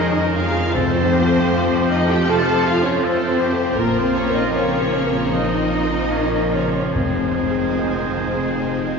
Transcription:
0.00 0.72 F2 medium
0.00 3.74 F2 medium
0.00 0.72 D#3 medium
0.00 0.74 F3 medium
0.00 0.74 F3 soft
0.00 0.72 G#3 medium
0.00 0.79 G#3 soft
0.00 0.72 C#4 medium
0.00 0.78 C#4 soft
0.00 0.20 D#4 medium
0.00 0.36 D#4 medium
0.00 0.79 D#4 soft
0.00 0.51 G#4 soft
0.00 0.74 A#4 medium
0.00 0.26 C#5 soft
0.00 0.79 C#5 medium
0.00 0.38 D#5 medium
0.00 0.41 D#5 medium
0.00 0.78 D#5 soft
0.26 0.66 C#5 soft
0.37 0.75 F4 medium
0.37 0.79 G#4 soft
0.37 0.75 F5 medium
0.51 0.76 G#4 soft
0.75 2.24 F2 medium
0.75 1.87 F2 medium
0.75 3.77 F3 medium
0.75 4.65 F3 medium
0.75 3.75 A3 medium
0.75 1.91 C4 medium
0.75 6.92 C4 medium
0.75 1.15 A4 medium
0.75 1.93 C5 medium
0.75 1.91 C5 medium
1.01 1.42 C4 soft
1.14 2.66 F4 soft
1.14 2.31 G4 medium
1.28 1.68 A4 soft
1.53 1.93 F5 medium
1.53 5.44 C6 soft
1.78 2.18 C5 medium
1.91 2.10 D#4 medium
1.91 3.41 A4 soft
1.91 2.12 D#5 medium
1.91 2.10 D#5 medium
2.03 2.43 A4 soft
2.10 2.29 G4 medium
2.10 2.31 G5 medium
2.10 2.30 G5 medium
2.28 2.68 C3 soft
2.28 3.06 F4 medium
2.28 2.66 A4 medium
2.28 2.66 A5 medium
2.28 2.69 A5 medium
2.53 2.93 C4 soft
2.66 2.84 F4 medium
2.66 2.85 F4 medium
2.66 4.93 F4 soft
2.66 2.85 F5 medium
2.77 3.17 A4 soft
2.83 3.02 C#4 medium
2.83 3.03 C#4 medium
2.83 3.04 C#5 medium
2.83 3.03 C#5 medium
3.01 3.77 C4 medium
3.01 3.78 C4 medium
3.01 3.43 A4 medium
3.01 3.77 C5 medium
3.01 3.79 C5 medium
3.01 3.43 F5 soft
3.28 3.68 C5 soft
3.41 3.79 G4 medium
3.41 3.82 A4 soft
3.52 3.78 A4 soft
3.76 6.90 A#1 medium
3.76 5.28 A#2 medium
3.76 6.98 A#2 medium
3.76 8.98 F3 medium
3.76 6.94 A#3 medium
3.76 3.97 A#3 medium
3.76 3.96 A#4 medium
3.76 4.00 A#4 medium
3.80 5.02 F4 medium
3.97 4.16 C4 medium
3.97 4.17 C4 medium
3.97 4.16 C5 medium
3.97 4.19 C5 medium
4.04 4.44 C4 soft
4.15 8.07 A#3 soft
4.15 4.35 C#4 medium
4.15 4.36 C#4 medium
4.15 4.35 C#5 medium
4.15 4.37 C#5 medium
4.30 4.70 A#4 soft
4.35 4.55 D#4 medium
4.35 4.54 D#5 medium
4.35 4.53 D#5 medium
4.40 4.57 D#4 medium
4.54 5.33 C#4 medium
4.54 6.11 A#4 soft
4.54 5.03 C#5 medium
4.54 5.30 C#5 medium
4.54 4.95 F5 soft
4.60 5.33 C#3 medium
4.81 5.05 A#4 soft
4.94 6.52 F4 soft
5.06 5.48 A#4 soft
5.31 5.74 F3 soft
5.31 8.98 F3 soft
5.31 6.13 D#4 medium
5.31 6.53 D#4 medium
5.31 6.54 D#5 medium
5.31 6.52 D#5 medium
5.36 6.54 D#4 medium
5.58 6.00 C4 soft
5.84 6.27 A#4 soft
6.11 6.54 C#4 soft
6.11 6.98 A#4 soft
6.11 6.55 F5 soft
6.38 6.83 C5 soft
6.51 6.93 C#3 medium
6.51 6.95 C#4 medium
6.51 6.92 F4 soft
6.51 8.98 F4 soft
6.51 6.97 C#5 soft
6.51 6.95 C#5 soft
6.66 6.94 A#4 soft
6.93 8.98 F1 soft
6.93 8.56 F2 soft
6.93 8.15 F2 medium
6.93 8.98 F2 soft
6.93 8.98 D#3 soft
6.93 8.98 G#3 soft
6.93 8.98 C4 soft
6.93 8.98 G#4 soft
6.93 8.98 C5 medium
7.22 7.66 C4 soft
7.37 8.98 C4 soft
7.50 7.94 G#4 soft
7.78 8.98 G#4 soft
7.78 8.62 C5 soft
7.78 8.22 D#5 soft
8.05 8.49 C5 soft
8.20 8.98 D#4 soft
8.33 8.77 G#4 soft
8.61 8.98 C3 soft
8.61 8.98 D#5 soft
8.89 8.98 C4 soft

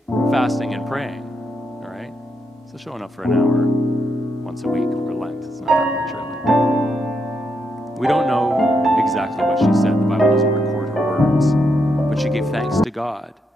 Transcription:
0.08 3.28 A#2 soft
0.08 3.30 A3 soft
0.16 3.32 C4 soft
0.16 3.33 D4 medium
3.24 6.43 B2 soft
3.24 6.45 G#3 soft
3.32 6.47 C#4 soft
3.32 4.63 D#4 soft
4.64 6.47 B3 soft
4.64 6.47 D#4 soft
4.64 6.48 F4 soft
5.68 6.44 C#5 medium
5.68 6.44 D#5 medium
5.68 6.49 A#5 medium
6.44 9.60 A#2 soft
6.44 8.56 A3 soft
6.44 8.59 C4 soft
6.44 8.09 A5 medium
6.49 9.63 D4 medium
6.49 8.01 C5 medium
6.49 8.01 D5 medium
8.04 9.39 C5 medium
8.04 9.59 D5 medium
8.04 8.14 G5 medium
8.51 8.59 E5 soft
8.57 9.61 A3 soft
8.57 9.60 C4 soft
8.57 8.82 F5 medium
8.85 9.40 A5 medium
9.39 10.20 C5 medium
9.39 10.19 F5 medium
9.61 11.19 A2 medium
9.61 11.19 G3 soft
9.61 11.19 C4 soft
9.61 11.18 D#4 medium
10.20 11.18 G4 medium
10.20 11.18 C5 medium
10.20 10.99 D#5 loud
10.96 12.49 F#4 soft
10.96 12.37 A4 soft
10.96 11.97 D5 medium
11.18 12.76 D2 medium
11.18 12.76 C3 soft
11.18 12.77 F#3 soft
11.18 12.76 D#4 medium
11.98 12.36 D5 soft
12.17 12.52 C5 soft
12.38 12.62 A4 soft
12.57 12.84 F#4 soft
12.71 12.84 G2 medium
12.71 12.84 F3 soft
12.76 12.84 A3 soft
12.76 12.84 A#3 soft

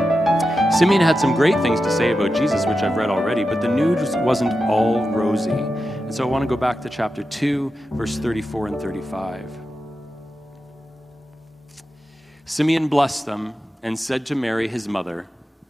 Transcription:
0.00 0.25 D4 soft
0.00 0.25 E4 soft
0.00 0.11 D5 medium
0.10 0.27 E5 medium
0.26 0.56 E3 soft
0.26 0.57 D4 soft
0.26 0.57 E4 soft
0.26 0.43 G#5 medium
0.42 0.59 F#5 medium
0.57 0.90 A2 medium
0.57 0.74 G5 medium
0.73 0.90 A5 medium
0.89 1.20 C#4 soft
0.89 1.20 E4 soft
0.89 1.22 B5 medium
1.21 1.52 E3 soft
1.21 1.52 C#4 soft
1.21 1.52 E4 soft
1.21 1.54 A5 medium
1.52 1.85 F#2 medium
1.52 1.69 D5 medium
1.69 1.86 A4 medium
1.85 2.16 D4 soft
1.85 2.02 B4 medium
2.02 2.36 C5 medium
2.21 2.49 A3 soft
2.21 2.50 D4 soft
2.35 2.51 D5 medium
2.51 2.84 G2 soft
2.51 2.68 E5 medium
2.67 2.84 F#5 medium
2.83 3.15 B3 soft
2.83 3.15 D4 soft
2.83 3.17 E5 medium
3.16 3.47 G3 soft
3.16 3.47 B3 soft
3.16 3.47 D4 soft
3.16 3.46 D5 medium
3.48 3.81 G#2 soft
3.48 3.64 D5 medium
3.64 3.81 B4 medium
3.80 4.11 B3 soft
3.80 4.12 D4 soft
3.80 3.97 C#5 medium
3.97 4.14 D5 medium
4.14 4.44 F3 soft
4.14 4.44 B3 soft
4.14 4.44 D4 soft
4.14 4.30 F5 medium
4.29 4.46 E5 medium
4.46 4.79 A2 soft
4.46 4.62 F#5 medium
4.61 4.78 G5 medium
4.78 5.11 A3 soft
4.78 5.11 D4 soft
4.78 4.96 F#5 medium
4.95 5.14 D5 medium
5.13 5.51 A2 soft
5.13 5.48 G3 soft
5.13 5.48 A3 soft
5.13 5.49 E4 soft
5.13 5.51 C#5 medium
5.50 5.78 D3 soft
5.50 5.82 A3 soft
5.50 5.82 D4 soft
5.50 7.69 D5 medium
5.89 6.17 A2 soft
6.29 6.56 D2 soft
7.91 11.07 D2 soft
7.91 11.07 A2 soft
8.69 11.71 F#4 soft
8.69 11.72 A4 soft
8.73 11.73 D5 soft

